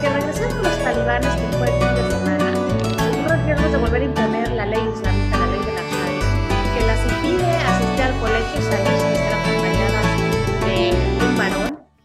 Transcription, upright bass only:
Already playing: E1
0.35 E1
0.93 B1
1.52 B1
2.11 F#2
2.69 A1
2.98 A1
3.28 B1
3.57 C#2
3.86 D2
4.46 A1
5.04 G1
5.63 D2
6.21 G1
6.50 F#1
6.79 G1
7.08 A1
7.38 B1
7.97 F#1
8.56 A1
9.15 E1
9.74 A1
10.33 E1
10.91 B1
11.50 F#1

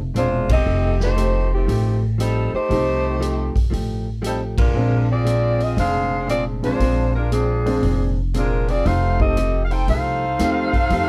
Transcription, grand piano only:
2.70 G3 A3 C4 D#4
4.75 F3 G#3 C4 D4
6.63 F3 G#3 C4 D4
6.80 F3 C4 D4
7.66 F3 G#3 C4 D4
9.20 G3 A3 C4 D#4
10.39 G3 A3 C4 D#4
10.91 G3 A3 C4 D#4

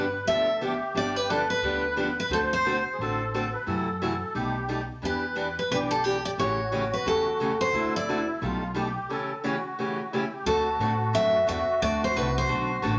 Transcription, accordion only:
Already playing: B4
0.28 A4
0.61 G4
1.28 B4
2.32 C5
2.93 G#4
3.01 A4
3.34 A4
3.53 B4
3.67 A4
3.99 A4
4.35 G4
5.04 B4
5.73 G4
6.39 F#4
7.73 E4
8.43 F4
8.76 G4
9.09 A4
9.43 F#4
10.11 E4
10.33 G4
10.46 F#4

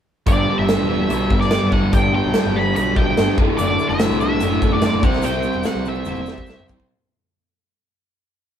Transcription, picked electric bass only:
0.27 G1
0.59 G1
0.80 E1
1.11 B1
1.30 G1
1.62 G1
1.84 G1
1.93 G1
2.24 B1
2.45 G1
2.77 B1
3.18 G1
3.38 F#1
3.60 F#1
3.90 F#1
4.10 C2
4.41 F#1
4.61 F#1
4.93 F#1
5.03 C2
5.55 E1
5.75 C2
6.06 E1
6.47 C2
6.70 C2

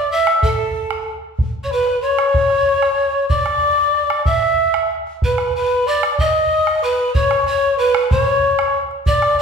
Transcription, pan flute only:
Already playing: D5
0.12 E5
0.43 A4
1.64 C#5
1.73 B4
2.02 C#5
3.30 D5
4.26 E5
5.24 B4
5.56 B4
5.87 D5
6.20 D#5
6.83 B4
7.14 C#5
7.47 C#5
7.79 B4
8.12 C#5
9.07 D5

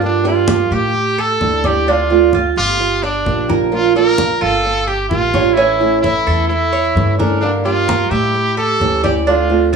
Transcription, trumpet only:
0.04 D4
0.27 F4
0.74 G4
1.20 A4
1.66 G4
1.90 F4
2.58 F4
3.03 D4
3.74 F4
3.96 A#4
4.42 A4
4.88 G4
5.09 F4
5.54 E4
6.01 E4
6.48 E4
7.18 D4
7.41 D4
7.65 F4
8.10 G4
8.57 A4
9.04 G4
9.28 F4

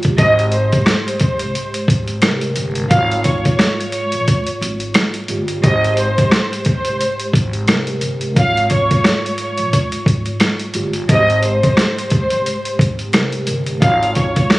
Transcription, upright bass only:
Already playing: G1
0.18 G#1
1.41 C2
1.88 G#1
2.57 G1
2.91 G#1
4.14 A#1
4.61 G#1
5.29 G1
5.64 G#1
6.87 C2
7.33 G#1
8.02 G1
8.36 G#1
9.59 A#1
10.06 G#1
10.75 G1
11.09 G#1
12.32 C2
12.79 G#1
13.48 G1
13.82 G#1

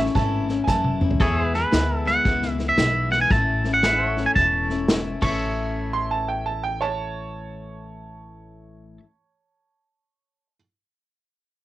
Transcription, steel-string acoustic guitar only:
Already playing: A3 C#4 E4
0.15 A2 E3 A3 C#4 E4
0.49 A3 C#4 E4
0.67 E3 A3 C#4 E4
1.01 A3 C#4 E4
1.20 E2 B2 E3 G#3 B3 E4
1.54 E3 G#3 B3 E4
1.71 E3 G#3 B3 E4
2.05 E3 G#3 B3 E4
2.25 E2 B2 E3 G#3 B3 E4
2.58 E3 G#3 B3 E4
2.77 E3 G#3 B3 E4
3.10 E3 G#3 B3 E4
3.30 A2 E3 A3 C#4 E4
3.64 A3 C#4 E4
3.83 E3 A3 C#4 E4
4.17 A3 C#4 E4
4.36 A2 E3 A3 C#4 E4
4.70 A3 C#4 E4
4.88 E3 A3 C#4 E4
5.21 A2 E3 A3
5.25 C#4 E4

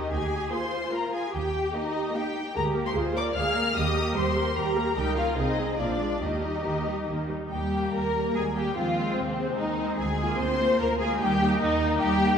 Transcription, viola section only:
Already playing: D#3
0.52 A#3 F4
0.93 A#3 F4
1.74 A#3 G4
2.14 A#3 G4
2.55 G#3 G#4
2.75 A#3 A#4
2.95 G#3 G#4
3.15 A#3 A#4
3.35 G#3 G#4
3.55 A#3 A#4
3.75 G3 G4
3.96 A#3 A#4
4.15 G3 G4
4.37 A#3 A#4
4.57 G3 G4
4.77 A#3 A#4
4.97 G3 D#4
5.17 A#3 C#4
5.37 C4 D#4
5.58 G#3 C4
5.78 F3 A#3
5.99 G#3 D4
6.21 D#3 A#3
6.43 G3 D#4
6.65 D#3 A#3
6.87 G3 D#4
7.08 D#3 A#3
7.29 G3 D#4
7.73 G3 A#3
8.14 G3 A#3
8.55 G3 A#3
8.75 G#3 C4
8.96 G#3 C4
9.37 G#3 C4
9.78 G#3 C4
10.20 A#3 F4
10.59 A#3 F4
11.00 A#3 F4
11.20 A#3 D#4
11.41 A#3 D#4
11.82 A#3 D#4
12.21 A#3 D#4

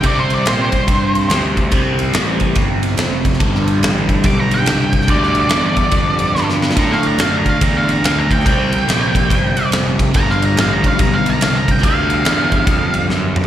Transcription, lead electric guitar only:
0.06 D5
0.19 C5
0.34 D5
0.48 C5
0.62 C5
4.26 D6
4.40 A#5
4.54 G5
5.10 D5
5.24 D5
5.40 D5
5.53 D5
5.66 D5
6.80 A#5
6.92 F5
7.07 A#5
7.20 F5
7.36 A#5
7.49 F5
7.63 A#5
7.77 F5
7.91 A#5
8.06 F5
8.19 A#5
8.32 G5
8.46 G5
10.16 A#5
10.31 F5
10.45 A#5
10.60 F5
10.73 A#5
10.88 F5
11.01 A#5
11.15 F5
11.30 A#5
11.43 F5
11.58 A#5
11.71 G5
11.85 F5

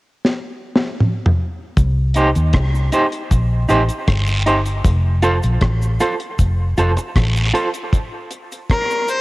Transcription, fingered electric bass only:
1.78 C2
2.36 D#2
2.54 C2
3.32 A#1
3.70 A1
4.08 G1
4.85 F1
5.44 A#1
5.62 A1
6.39 F1
6.78 F1
7.16 A1

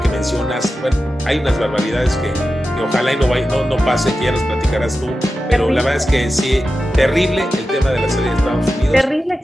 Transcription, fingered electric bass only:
0.05 C2
0.92 D2
1.49 C2
1.92 A#1
2.06 F1
2.35 F1
2.78 muted fingered electric bass stroke
3.22 A1
3.78 muted fingered electric bass stroke
3.93 A1
4.22 G1
4.37 D#2
4.64 D2
5.08 muted fingered electric bass stroke
5.52 D#2
6.09 D2
6.52 C2
6.66 G#1
6.94 G1
7.39 muted fingered electric bass stroke
7.82 G1
8.10 A#1
8.53 A#1
8.82 G#1
8.95 E2

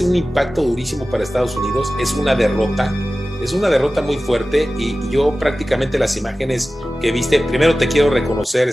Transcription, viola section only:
Already playing: G#3 F#4
0.89 B3 G4
3.64 B3 G4
6.49 G#3 E4

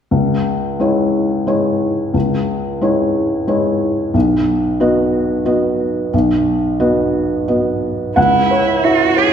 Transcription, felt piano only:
0.11 C#2
0.80 G#3 E4 C#5
1.47 G#3 E4 C#5
2.14 C#2
2.81 G#3 E4 C#5
3.47 G#3 E4 C#5
4.14 B1
4.80 B3 F#4 D#5
5.46 B3 F#4 D#5
6.13 B1
6.80 B3 F#4 D#5
7.48 B3 F#4 D#5
8.16 C#2 F#5
8.51 C#5
8.83 E4 E5
9.16 C#5

